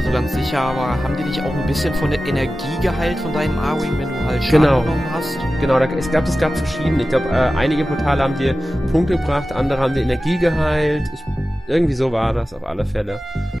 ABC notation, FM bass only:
X:1
M:4/4
L:1/16
Q:"Swing 16ths" 1/4=106
K:Gm
V:1 name="FM bass" clef=bass
D,,2 D,, z3 C,,2 z2 D,, D,, D,, z ^F,,, z | G,,, z2 B,,, F,,,2 z2 F,,,2 z G,,, z B,,, B,,, =B,,, | C,,2 C,, z3 B,,,2 z2 C,, C,, C,, z D,, z | E,, z2 F,, D,,2 z2 D,,2 z E,, z =B,,, C,, ^C,, |
D,,2 z A,,, z2 C,,2 z2 D,,2 A,,, A,,, z ^F,,, | G,,,2 z B,,, z2 C,,2 z2 G,,,2 z2 G,,, =B,,, |]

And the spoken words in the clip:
so ganz sicher, aber haben die nicht auch ein bisschen von der Energie geheilt von deinem A-Wing, wenn du halt Schaden genau. genommen hast? Genau, da, ich glaube, es gab verschiedene. Ich glaube, äh, einige Portale haben dir Punkte gebracht, andere haben dir Energie geheilt. Ich, irgendwie so war das auf alle Fälle.